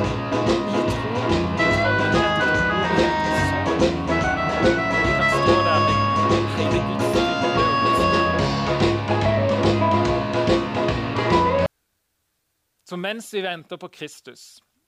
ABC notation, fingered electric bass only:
X:1
M:4/4
L:1/8
Q:"Swing" 1/4=144
K:Dbmix
V:1 name="Fingered electric bass" clef=bass
B,, B,, C, C, B,, B,, F,, B,,, | A,,, A,,, E,, E,, E,, E,, E,, E,, | G,,, E,, _F,, F,, E,, E,, B,,, B,,, | D,, D,, A,, A,, A,, A,, A,, A,, |
B,, B,, C, C, B,, B,, F,, F,, | D,, D,, A,, A,, A,, A,, A,, A,, | z B,, C, C, B,, B,, F,, F,, |]